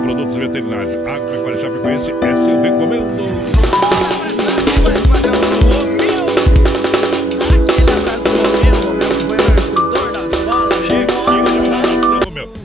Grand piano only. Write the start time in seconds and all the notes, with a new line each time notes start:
Already playing: B3 E4 G4 D5
1.84 B3 E4 G4 D5
2.22 B3 E4 G4 D5
4.86 G#3 C#4 E4 B4
5.24 G#3 C#4 E4 B4
7.88 G#3 C#4 E4 B4
8.26 G#3 C#4 E4 B4
9.39 G#3 C#4 E4 B4
10.90 B3 E4 G4 D5
11.27 B3 E4 G4 D5